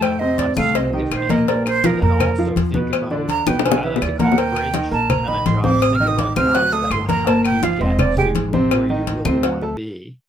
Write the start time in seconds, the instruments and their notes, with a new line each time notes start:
Already playing: upright bass F2, grand piano A2 A3 A4
0.02 flute G5, cowbell, high conga, claves
0.19 grand piano C3 C4 C5, flute D#5, high conga
0.38 flute D5, cowbell, high conga
0.57 upright bass C2, grand piano A2 A3 A4, flute F5, high conga, claves
0.75 grand piano C3 C4 C5, flute D#5, cowbell, high conga
0.93 grand piano D#3 D#4 D#5, flute G4, high conga
1.11 upright bass A#1, flute C5, cowbell, high conga, claves
1.29 grand piano A#2 A#3 A#4, flute D#5, cowbell, high conga
1.48 grand piano A#2 A#3 A#4, flute D5, cowbell, high conga
1.66 flute C5, cowbell, high conga, claves
1.84 grand piano F3 F4 F5, flute A#4, cowbell, high conga
2.02 upright bass F2, grand piano A#3 A#4 A#5, flute A#4, high conga
2.20 cowbell, high conga, low conga, claves
2.38 grand piano F3 F4 F5, high conga
2.56 upright bass E2, cowbell, high conga
2.74 grand piano B2 B3 B4, high conga
2.93 cowbell, claves
3.11 grand piano D3 D4 D5, high conga
3.29 flute A#5, cowbell, high conga
3.47 upright bass B1, grand piano B2 B3 B4, flute G5, high bongo, high conga, claves
3.59 high bongo
3.65 grand piano D3 D4 D5, flute G#5, cowbell, high conga
3.72 low bongo
3.83 grand piano E3 E4 E5, flute B4, high conga
3.96 low bongo
4.01 upright bass D#2, flute D5, cowbell, high conga, claves
4.19 grand piano A#2 A#3 A#4, flute F#5, cowbell, high conga
4.32 low bongo
4.37 grand piano A#2 A#3 A#4, flute G5, cowbell, high conga
4.55 cowbell, high conga, claves
4.73 grand piano D#3 D#4 D#5, cowbell, high conga
4.91 upright bass A#1, grand piano A#3 A#4 A#5, flute A5, high conga
5.10 flute A#5, cowbell, high conga, low conga, claves
5.28 grand piano D#3 D#4 D#5, flute B5, high conga
5.46 upright bass A1, flute C6, cowbell, high conga
5.64 grand piano C3 C4 C5, flute D6, high conga
5.82 flute D#6, cowbell, high conga, claves
5.95 flute F6
6.00 grand piano D#3 D#4 D#5, high conga
6.08 flute D#6
6.18 flute D6, cowbell, high conga
6.36 upright bass D2, grand piano C3 C4 C5, flute F6, high conga, claves
6.54 grand piano F#3 F#4 F#5, flute F#6, cowbell, high conga
6.72 grand piano A3 A4 A5, flute D#6, high conga
6.90 upright bass G1, flute C6, cowbell, high conga, claves
7.08 grand piano A#2 A#3 A#4, flute A#5, cowbell, high conga
7.27 grand piano A#2 A#3 A#4, flute A5, cowbell, high conga
7.45 flute G5, cowbell, high conga, claves
7.63 grand piano F3 F4 F5, flute F5, cowbell, high conga
7.81 upright bass E1, grand piano C4 C5 C6, flute D#5, high conga
7.99 flute D5, cowbell, high conga, low conga, claves
8.17 grand piano G#3 G#4 G#5, flute G4, high conga, low conga
8.35 upright bass A1, cowbell, high conga
8.53 grand piano C3 C4 C5, high conga
8.71 cowbell, claves
8.89 grand piano D#3 D#4 D#5, high conga
9.07 cowbell, high conga
9.25 upright bass D2, grand piano C3 C4 C5, high conga, claves
9.43 grand piano F#3 F#4 F#5, cowbell, high conga
9.61 grand piano A3 A4 A5, high conga